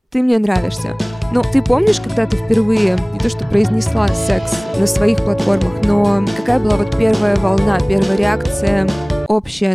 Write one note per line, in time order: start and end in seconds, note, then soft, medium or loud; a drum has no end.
0.55 0.74 A1 medium
0.55 0.78 E4 medium
0.55 0.78 A4 medium
0.55 kick loud
0.55 closed hi-hat medium
0.77 0.96 A1 medium
0.77 0.99 G#4 soft
0.77 1.00 B4 medium
0.77 closed hi-hat medium
1.00 1.18 A1 medium
1.00 1.22 E4 soft
1.00 1.21 A4 medium
1.00 snare loud
1.00 closed hi-hat medium
1.22 1.40 A1 medium
1.22 1.43 E4 soft
1.22 1.43 G#4 medium
1.22 kick medium
1.22 closed hi-hat medium
1.43 1.62 A1 medium
1.43 1.85 E4 medium
1.43 1.85 A4 medium
1.43 kick medium
1.43 closed hi-hat medium
1.66 1.84 A1 medium
1.66 kick medium
1.66 closed hi-hat medium
1.87 2.06 A1 medium
1.87 2.09 C#4 medium
1.87 2.10 F#4 medium
1.87 snare medium
1.87 closed hi-hat medium
2.09 2.28 A1 medium
2.09 2.32 C#4 medium
2.09 2.30 E4 medium
2.09 closed hi-hat medium
2.31 2.50 A1 medium
2.31 2.53 E4 medium
2.31 2.53 A4 medium
2.31 kick medium
2.31 closed hi-hat medium
2.53 2.72 A1 medium
2.53 2.74 G#4 soft
2.53 2.76 B4 medium
2.53 closed hi-hat medium
2.75 2.94 A1 medium
2.75 2.96 E4 medium
2.75 2.96 A4 medium
2.75 snare medium
2.75 closed hi-hat medium
2.96 3.16 A1 medium
2.96 3.18 E4 soft
2.96 3.19 G#4 medium
2.96 kick medium
2.96 closed hi-hat medium
3.19 3.38 A1 medium
3.19 3.61 E4 medium
3.19 3.61 A4 medium
3.19 kick medium
3.19 snare soft
3.42 3.60 A1 medium
3.42 high tom medium
3.53 high tom medium
3.63 3.82 A1 medium
3.63 3.85 C#4 medium
3.63 3.86 F#4 medium
3.63 mid tom medium
3.86 4.04 A1 medium
3.86 4.08 C#4 medium
3.86 4.08 E4 medium
3.86 floor tom medium
3.97 floor tom medium
4.07 4.26 A1 medium
4.07 4.30 A2 medium
4.07 4.30 E3 medium
4.07 4.30 A3 loud
4.07 4.26 C#4 medium
4.07 4.30 C#4 medium
4.07 4.27 E4 medium
4.07 4.29 E4 medium
4.07 4.27 A4 loud
4.07 4.30 A4 medium
4.07 4.30 C#5 medium
4.07 4.75 E5 loud
4.07 kick loud
4.07 crash medium
4.29 4.57 A1 loud
4.29 4.51 A3 soft
4.29 4.48 C#4 medium
4.29 4.52 C#4 soft
4.29 4.52 E4 soft
4.29 4.49 E4 medium
4.29 4.52 G#4 medium
4.29 4.52 B4 medium
4.29 4.49 B4 medium
4.29 kick medium
4.29 closed hi-hat medium
4.51 4.95 E3 medium
4.51 4.96 A3 medium
4.51 4.70 C#4 medium
4.51 4.96 C#4 medium
4.51 4.71 E4 medium
4.51 4.74 E4 medium
4.51 4.96 E4 medium
4.51 4.73 A4 medium
4.51 4.71 A4 medium
4.51 snare loud
4.51 closed hi-hat medium
4.72 4.91 A1 loud
4.72 4.92 C#4 medium
4.72 4.92 E4 medium
4.72 4.96 F#4 medium
4.72 4.93 A4 medium
4.72 4.96 A4 medium
4.72 4.93 C#5 loud
4.72 closed hi-hat medium
4.94 5.14 A1 loud
4.94 5.17 A2 medium
4.94 5.17 E3 medium
4.94 5.18 A3 medium
4.94 5.14 C#4 medium
4.94 5.18 C#4 medium
4.94 5.15 E4 medium
4.94 5.16 E4 medium
4.94 5.15 A4 medium
4.94 5.37 A4 medium
4.94 5.62 C#5 loud
4.94 5.37 C#5 medium
4.94 kick medium
4.94 closed hi-hat medium
5.17 5.36 A1 loud
5.17 5.64 A3 soft
5.17 5.36 C#4 medium
5.17 5.61 C#4 medium
5.17 5.60 E4 medium
5.17 5.36 E4 medium
5.17 5.37 A4 loud
5.17 kick loud
5.17 closed hi-hat medium
5.39 5.57 A1 loud
5.39 5.58 C#4 loud
5.39 5.62 C#4 medium
5.39 5.58 E4 medium
5.39 5.61 F#4 medium
5.39 5.59 A4 medium
5.39 snare loud
5.39 closed hi-hat medium
5.61 5.79 A1 loud
5.61 5.83 A3 soft
5.61 5.80 C#4 medium
5.61 5.83 C#4 soft
5.61 5.83 E4 medium
5.61 5.80 E4 medium
5.61 5.83 E4 medium
5.61 5.83 G#4 medium
5.61 5.81 A4 medium
5.61 5.84 B4 medium
5.61 kick loud
5.61 closed hi-hat medium
5.82 6.01 A1 medium
5.82 6.27 A2 medium
5.82 6.25 E3 medium
5.82 6.27 A3 medium
5.82 6.02 C#4 medium
5.82 6.26 C#4 loud
5.82 6.02 E4 medium
5.82 6.28 E4 medium
5.82 6.48 A4 medium
5.82 6.05 A4 medium
5.82 6.03 A4 loud
5.82 6.04 C#5 medium
5.82 kick loud
5.82 closed hi-hat medium
6.05 6.32 A1 medium
6.05 6.24 C#4 medium
6.05 6.24 E4 medium
6.05 6.27 G#4 medium
6.05 6.24 A4 medium
6.05 6.27 B4 medium
6.05 closed hi-hat medium
6.26 6.69 E3 medium
6.26 6.70 A3 medium
6.26 6.46 C#4 medium
6.26 6.70 C#4 medium
6.26 6.46 E4 medium
6.26 6.49 E4 medium
6.26 6.71 E4 medium
6.26 6.47 A4 medium
6.26 6.46 A4 medium
6.26 snare loud
6.26 closed hi-hat medium
6.48 6.67 A1 loud
6.48 6.67 C#4 medium
6.48 6.68 E4 medium
6.48 6.71 F#4 medium
6.48 6.70 A4 medium
6.48 6.68 A4 medium
6.48 closed hi-hat medium
6.69 6.89 A1 loud
6.69 6.92 A2 medium
6.69 6.92 E3 medium
6.69 6.92 A3 medium
6.69 6.89 C#4 medium
6.69 6.92 C#4 medium
6.69 6.90 E4 medium
6.69 7.12 A4 medium
6.69 6.90 A4 medium
6.69 7.11 C#5 medium
6.69 kick medium
6.69 closed hi-hat loud
6.91 7.10 A1 medium
6.91 7.37 A3 soft
6.91 7.11 C#4 loud
6.91 7.35 C#4 medium
6.91 7.33 E4 medium
6.91 7.12 E4 loud
6.91 7.12 G#4 loud
6.91 kick medium
6.91 closed hi-hat medium
7.13 7.32 A1 loud
7.13 7.33 C#4 loud
7.13 7.37 C#4 medium
7.13 7.33 E4 medium
7.13 7.36 F#4 medium
7.13 7.33 F#4 loud
7.13 7.60 A4 medium
7.13 snare loud
7.13 closed hi-hat medium
7.35 7.54 A1 loud
7.35 7.57 A3 soft
7.35 7.55 C#4 medium
7.35 7.58 C#4 soft
7.35 7.57 E4 medium
7.35 7.55 E4 medium
7.35 7.58 E4 medium
7.35 7.58 G#4 medium
7.35 7.55 A4 medium
7.35 kick loud
7.35 closed hi-hat medium
7.57 7.76 D2 medium
7.57 7.99 D3 medium
7.57 8.00 A3 medium
7.57 7.77 D4 medium
7.57 8.01 D4 medium
7.57 7.77 F4 medium
7.57 8.02 F4 loud
7.57 7.77 A4 loud
7.57 7.80 A4 medium
7.57 8.49 B4 loud
7.57 7.79 C#5 loud
7.57 kick loud
7.57 closed hi-hat medium
7.78 8.07 D2 medium
7.78 7.98 D4 medium
7.78 7.98 F4 medium
7.78 8.01 G#4 medium
7.78 7.98 A4 medium
7.78 8.01 B4 medium
7.78 kick loud
7.78 closed hi-hat medium
8.00 8.44 D3 medium
8.00 8.45 A3 medium
8.00 8.20 D4 medium
8.00 8.45 D4 medium
8.00 8.20 F4 medium
8.00 8.23 F4 medium
8.00 8.46 F4 medium
8.00 8.22 A4 medium
8.00 8.20 A4 medium
8.00 snare loud
8.00 closed hi-hat medium
8.22 8.41 D2 loud
8.22 8.42 D4 medium
8.22 8.42 F4 medium
8.22 8.45 F4 medium
8.22 8.45 A4 medium
8.22 8.42 A4 medium
8.22 closed hi-hat medium
8.44 8.63 D2 loud
8.44 8.67 D3 medium
8.44 8.67 A3 medium
8.44 8.63 D4 medium
8.44 8.86 D4 medium
8.44 8.68 D4 medium
8.44 8.63 F4 medium
8.44 8.66 F4 medium
8.44 8.64 A4 medium
8.44 8.87 A4 medium
8.44 8.90 C#5 loud
8.44 kick medium
8.44 closed hi-hat medium
8.66 8.85 D2 medium
8.66 8.85 D4 medium
8.66 9.11 D4 medium
8.66 8.86 F4 medium
8.66 9.09 F4 medium
8.66 8.86 A4 loud
8.66 kick loud
8.66 closed hi-hat medium
8.70 9.12 A3 soft
8.88 9.06 D2 medium
8.88 9.07 D4 loud
8.88 9.11 D4 medium
8.88 9.08 F4 medium
8.88 9.10 F4 medium
8.88 9.08 A4 loud
8.88 snare loud
8.88 closed hi-hat medium
9.10 9.26 D2 loud
9.10 9.26 A3 soft
9.10 9.26 D4 medium
9.10 9.26 D4 soft
9.10 9.26 F4 medium
9.10 9.26 G#4 medium
9.10 9.26 A4 medium
9.10 9.26 D5 loud
9.10 kick medium
9.10 closed hi-hat medium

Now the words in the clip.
ты мне нравишься. Но ты помнишь, когда ты впервые не то что произнесла секс на своих платформах, но какая была вот первая волна, первая реакция общая